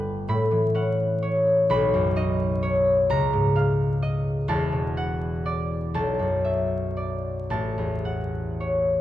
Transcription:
0.00 0.32 G1 medium
0.00 0.33 G2 medium
0.00 0.33 D3 medium
0.00 1.73 A3 medium
0.00 1.74 A4 medium
0.00 3.14 B4 medium
0.00 0.32 G5 medium
0.00 1.75 A5 loud
0.28 1.74 A2 medium
0.28 1.69 B5 medium
0.51 1.74 E3 medium
0.75 4.52 C#4 medium
0.75 3.14 F#5 medium
1.22 2.61 C#5 medium
1.70 3.14 B1 medium
1.70 3.15 B5 loud
1.94 3.14 F#2 medium
2.16 4.51 D#4 medium
2.16 4.01 D#5 medium
2.63 4.51 C#5 medium
3.10 4.52 C#2 medium
3.10 4.52 A#5 loud
3.33 4.52 G#2 medium
3.56 4.52 F5 medium
4.02 4.52 D#5 medium
4.48 5.96 E1 medium
4.48 5.97 E2 medium
4.48 5.94 A5 loud
4.72 5.97 B2 medium
4.97 8.04 F#5 medium
5.46 6.95 D5 medium
5.94 7.53 B1 medium
5.94 7.49 A5 loud
6.19 7.53 F#2 medium
6.45 9.00 E5 medium
6.97 7.54 D5 medium
7.50 9.00 A1 medium
7.50 9.00 A5 medium
7.78 9.00 E2 medium
8.05 9.00 F#5 medium
8.60 9.00 C#5 medium

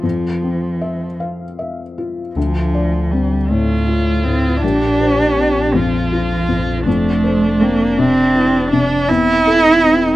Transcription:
0.00 2.32 F2 soft
0.00 0.27 F4 soft
0.04 1.18 F3 soft
0.43 1.05 C4 soft
0.81 1.44 E5 soft
1.20 1.82 F5 soft
1.59 2.21 E5 soft
1.98 2.36 F4 soft
2.36 4.64 D2 medium
2.36 4.59 D2 soft
2.36 3.13 F3 medium
2.74 3.35 D5 soft
3.11 3.51 G3 soft
3.11 3.73 C4 soft
3.49 4.11 A2 soft
3.49 4.25 A3 medium
3.49 4.64 F4 soft
3.88 4.48 F4 soft
4.24 4.63 A2 soft
4.24 4.61 C4 medium
4.62 6.88 A#1 medium
4.62 6.83 A#1 soft
4.62 5.77 D4 medium
4.62 5.77 G4 medium
5.01 5.60 C5 soft
5.37 5.97 C4 soft
5.75 6.34 F2 soft
5.75 6.88 F3 medium
5.75 6.86 F4 medium
6.12 6.72 F4 soft
6.48 6.85 F2 soft
6.86 9.10 F1 medium
6.86 9.05 F2 soft
6.86 7.62 A3 medium
6.86 9.11 D4 medium
7.24 7.83 C5 soft
7.61 8.00 A#3 medium
7.61 8.20 C4 soft
7.98 8.57 C3 soft
7.98 8.71 C4 medium
8.35 8.94 E4 soft
8.72 9.09 C3 soft
8.72 9.10 D4 medium
9.09 10.16 E1 medium
9.09 10.16 E2 medium
9.09 10.16 C4 soft
9.09 10.16 E4 medium
9.47 10.05 A4 soft
9.84 10.16 C4 soft

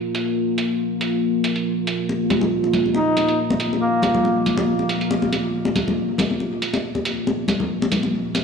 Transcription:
0.00 8.43 A#3 medium
0.00 8.43 F4 medium
0.15 closed hi-hat medium
0.58 closed hi-hat medium
1.01 closed hi-hat medium
1.44 closed hi-hat medium
1.56 closed hi-hat soft
1.87 closed hi-hat medium
2.09 muted conga soft
2.30 closed hi-hat medium
2.30 high conga medium
2.30 low conga medium
2.41 muted conga medium
2.41 low conga medium
2.64 muted conga soft
2.73 closed hi-hat medium
2.73 low conga medium
2.86 high conga medium
2.94 3.38 D#4 medium
2.94 muted conga medium
3.17 closed hi-hat medium
3.17 muted conga soft
3.29 closed hi-hat soft
3.50 muted conga medium
3.50 high conga medium
3.60 closed hi-hat medium
3.73 muted conga soft
3.81 4.42 A#3 medium
4.02 closed hi-hat medium
4.02 muted conga medium
4.02 high conga medium
4.02 low conga medium
4.15 low conga medium
4.25 muted conga soft
4.46 closed hi-hat medium
4.46 low conga medium
4.57 muted conga medium
4.57 high conga medium
4.79 muted conga soft
4.89 closed hi-hat medium
5.01 closed hi-hat soft
5.11 muted conga medium
5.22 high conga medium
5.33 closed hi-hat medium
5.33 muted conga medium
5.65 muted conga medium
5.76 closed hi-hat medium
5.76 high conga medium
5.76 low conga medium
5.88 muted conga soft
5.88 low conga medium
6.18 closed hi-hat medium
6.18 muted conga medium
6.18 low conga medium
6.31 high conga medium
6.40 muted conga soft
6.62 closed hi-hat medium
6.74 closed hi-hat soft
6.74 muted conga medium
6.95 muted conga soft
6.95 high conga medium
7.05 closed hi-hat medium
7.27 muted conga medium
7.48 closed hi-hat medium
7.48 muted conga medium
7.48 high conga medium
7.48 low conga medium
7.60 low conga medium
7.82 muted conga medium
7.92 closed hi-hat medium
7.92 low conga medium
8.03 muted conga soft
8.03 high conga medium
8.35 closed hi-hat medium
8.35 muted conga medium

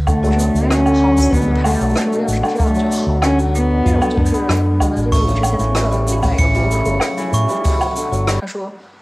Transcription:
0.00 0.49 D2 medium
0.07 0.60 D3 medium
0.07 0.71 A3 medium
0.07 kick loud
0.07 low woodblock medium
0.07 shaker medium
0.23 0.91 F#3 medium
0.23 shaker soft
0.39 shaker medium
0.54 1.27 D2 medium
0.54 0.91 B2 medium
0.54 shaker medium
0.70 1.34 C#4 loud
0.70 cross-stick loud
0.70 shaker medium
0.86 1.39 D3 medium
0.86 low woodblock medium
0.86 shaker soft
1.17 1.70 F#3 loud
1.17 kick medium
1.17 shaker medium
1.17 shaker soft
1.33 1.74 D2 medium
1.33 1.70 B2 medium
1.33 1.66 B3 medium
1.33 kick loud
1.33 shaker medium
1.41 shaker soft
1.64 2.17 D3 medium
1.64 2.28 A3 medium
1.64 low woodblock medium
1.64 shaker medium
1.70 shaker medium
1.73 shaker medium
1.77 1.93 B1 medium
1.77 shaker soft
1.81 2.49 F#3 medium
1.81 shaker soft
1.85 shaker soft
1.89 shaker soft
1.93 cross-stick medium
1.93 shaker soft
1.97 shaker medium
2.12 2.49 B2 medium
2.12 shaker soft
2.28 2.40 A1 medium
2.28 shaker medium
2.43 2.96 D3 loud
2.43 low woodblock medium
2.43 shaker soft
2.55 shaker soft
2.60 3.19 A3 medium
2.60 kick loud
2.60 shaker medium
2.66 shaker soft
2.74 3.28 F#3 medium
2.74 shaker soft
2.91 3.28 B2 medium
2.91 shaker medium
3.07 3.80 D2 medium
3.22 3.75 D3 medium
3.22 3.37 C#4 loud
3.22 cross-stick medium
3.22 low woodblock medium
3.22 shaker medium
3.39 4.07 F#3 medium
3.39 shaker soft
3.54 4.77 B3 medium
3.54 shaker medium
3.71 4.07 B2 medium
3.86 3.98 F#2 medium
3.86 kick loud
3.86 shaker medium
4.02 4.16 D3 medium
4.02 low woodblock medium
4.02 shaker soft
4.17 4.30 F#2 medium
4.17 4.48 D3 medium
4.17 kick loud
4.26 shaker medium
4.33 4.65 B3 medium
4.33 shaker soft
4.49 4.80 F#2 medium
4.49 4.86 D3 medium
4.49 cross-stick loud
4.49 shaker medium
4.65 8.41 B3 medium
4.80 4.92 D2 medium
4.80 4.95 B2 medium
4.80 kick medium
4.80 low woodblock medium
4.80 shaker medium
4.96 5.54 A1 medium
4.96 5.17 B2 medium
4.96 shaker soft
5.12 6.70 A3 medium
5.12 5.30 C#6 medium
5.12 kick loud
5.12 open hi-hat medium
5.12 shaker medium
5.26 6.06 C#3 medium
5.26 open hi-hat soft
5.26 shaker soft
5.43 low woodblock medium
5.43 shaker medium
5.59 6.32 A1 medium
5.59 6.12 E3 medium
5.59 shaker soft
5.74 cross-stick loud
5.74 open hi-hat medium
5.74 shaker medium
5.91 6.12 G3 medium
5.91 shaker soft
6.07 6.85 C#3 medium
6.07 shaker medium
6.23 kick medium
6.23 open hi-hat medium
6.23 low woodblock medium
6.23 shaker soft
6.38 6.80 A1 medium
6.38 6.91 E3 medium
6.38 6.69 C#7 medium
6.38 kick loud
6.38 open hi-hat medium
6.38 shaker medium
6.54 6.91 G3 medium
6.54 open hi-hat medium
6.54 shaker soft
6.70 8.41 A3 medium
6.70 shaker medium
6.85 6.98 G1 medium
6.85 7.70 C#3 medium
6.85 shaker soft
7.00 cross-stick medium
7.00 open hi-hat medium
7.00 low woodblock medium
7.00 shaker medium
7.17 7.70 E3 loud
7.17 open hi-hat soft
7.17 shaker soft
7.33 7.45 A2 medium
7.33 7.52 C#6 medium
7.33 shaker medium
7.49 7.70 G3 loud
7.49 shaker soft
7.64 8.02 B2 medium
7.64 kick loud
7.64 open hi-hat medium
7.64 shaker medium
7.80 open hi-hat soft
7.80 low woodblock medium
7.80 shaker soft
7.96 8.41 D3 medium
7.96 shaker medium
8.11 8.41 G1 medium
8.11 8.41 F#3 medium
8.11 shaker soft
8.27 8.41 G3 medium
8.27 cross-stick loud
8.27 open hi-hat medium
8.27 shaker medium

